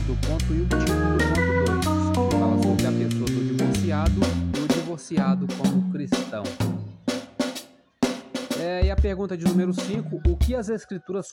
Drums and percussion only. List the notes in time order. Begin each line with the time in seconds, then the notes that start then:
0.23 snare, ride
0.39 kick, ride
0.71 ride
0.87 kick, hi-hat pedal, ride
1.19 snare, ride
1.35 kick, ride
1.66 ride
1.82 kick, hi-hat pedal, ride
2.14 ride
2.30 kick, ride
2.62 ride
2.78 kick, hi-hat pedal, ride
3.11 ride
3.26 kick, ride
3.59 ride
3.74 kick, hi-hat pedal, ride
4.06 kick, ride
4.22 snare
4.54 snare
4.70 snare, hi-hat pedal
5.17 high tom
5.49 snare
5.64 hi-hat pedal, high tom
6.12 snare
6.44 snare
6.60 floor tom, hi-hat pedal
7.08 snare
7.40 snare
7.55 hi-hat pedal
8.03 snare
8.35 snare
8.50 snare, hi-hat pedal
8.82 kick
8.98 kick
9.46 hi-hat pedal, high tom
9.78 snare
9.94 mid tom
10.25 kick
10.41 kick, hi-hat pedal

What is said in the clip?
do ponto 1 e o título do ponto 2, que fala sobre a pessoa do divorciado e o divorciado como cristão. É, e a pergunta de número 5: O que as Escrituras